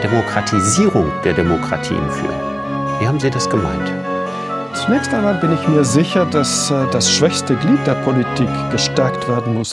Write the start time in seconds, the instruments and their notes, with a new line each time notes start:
Already playing: double bass section G#1, harpsichord G#2, cello section G#2
0.06 harpsichord G#3 B3 F4, viola section G#3, violin section F4 B5, oboe A#4
0.30 viola section G#3, violin section F4 B5, oboe G#4
0.52 double bass section F#1, harpsichord F#2, cello section F#2, viola section A3, violin section F#4 F#5, oboe E5
0.75 harpsichord A3 F#4, viola section A3, violin section F#4 F#5, oboe D5
0.99 viola section A3, violin section F#4 F#5, oboe C#5
1.21 harpsichord D2, double bass section D2, cello section D2, viola section B3, violin section F#4 F#5, oboe B4
1.45 harpsichord B3 F#4, viola section B3, violin section F#4 F#5, oboe A4
1.69 viola section B3, violin section F#4 F#5, oboe B4
1.92 harpsichord C#2, double bass section C#2, cello section C#2, viola section G#3, violin section F#4 G#5, oboe C#5
1.99 oboe D5
2.08 oboe C#5
2.15 harpsichord G#3 C#4 F#4, viola section G#3, violin section F#4 G#5, oboe D5
2.24 oboe C#5
2.30 oboe D5
2.39 viola section G#3, violin section F#4 G#5, oboe C#5
2.49 oboe D5
2.55 oboe C#5
2.62 double bass section C#2, harpsichord C#2, cello section C#2, viola section C#4, violin section F4 G#5, oboe D5
2.71 oboe C#5
2.86 harpsichord G#3 C#4 F4, viola section C#4, violin section F4 G#5
3.10 viola section C#4, violin section F4 G#5
3.21 oboe B4
3.33 double bass section F#1, harpsichord F#2, cello section F#2, viola section C#4, violin section F#4 A5, oboe C#5
3.56 harpsichord A3 C#4 F#4, viola section C#4, violin section F#4 A5, oboe A4
3.79 viola section C#4, violin section F#4 A5, oboe B4
4.02 double bass section F#1, cello section F#2, harpsichord F#2, viola section C#4, violin section F#4 A5, oboe C#5
4.25 harpsichord A3 C#4 F#4, viola section C#4, violin section F#4 A5, oboe D5
4.48 viola section C#4, violin section F#4 A5, oboe E5
4.71 double bass section F1, harpsichord F2, cello section F2, viola section C#4, violin section G#4 B5, oboe F5
4.94 harpsichord B3 C#4 G#4, viola section C#4, violin section G#4 B5, oboe G#5
5.18 viola section C#4, violin section G#4 B5, oboe F5
5.30 oboe F#5
5.41 double bass section F#1, harpsichord F#2, cello section F#2, viola section C#4, violin section F#4 A5, oboe E5
5.63 harpsichord A3 C#4 F#4, viola section C#4, violin section F#4 A5, oboe D5
5.87 viola section C#4, violin section F#4 A5, oboe C#5
6.10 double bass section F#1, harpsichord F#2, cello section F#2, viola section B3, violin section F#4 B5, oboe D5
6.33 harpsichord B3 F#4, viola section B3, violin section F#4 B5, oboe E5
6.57 viola section B3, violin section F#4 B5, oboe D5
6.80 double bass section F#1, harpsichord F#2, cello section F#2, viola section C#4, violin section F#4 A5, oboe C#5
7.03 harpsichord A3 C#4 F#4, viola section C#4, violin section F#4 A5, oboe B4
7.26 viola section C#4, violin section F#4 A5, oboe A4
7.50 harpsichord C#2, double bass section C#2, cello section C#2, viola section C#4, violin section F#4 G#5, oboe G#4
7.74 harpsichord G#3 C#4 F#4, viola section C#4, violin section F#4 G#5
7.99 viola section C#4, violin section F#4 G#5
8.23 double bass section C#2, harpsichord C#2, cello section C#2, violin section B3 F4 G#5, viola section C#4, oboe G#4
8.46 harpsichord G#3 C#4 F4, viola section C#4, violin section C#4 F4 G#5, oboe A4
8.69 viola section C#4, violin section D4 F4 G#5, oboe B4
8.94 harpsichord F#2, cello section F#2, violin section F#4, oboe C#5
9.17 harpsichord A3 F#4
9.41 violin section F#4 A5, viola section A4, oboe D5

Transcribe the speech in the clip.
Demokratisierung der Demokratien führen. Wie haben Sie das gemeint? Zunächst einmal bin ich mir sicher, dass äh, das schwächste Glied der Politik gestärkt werden muss,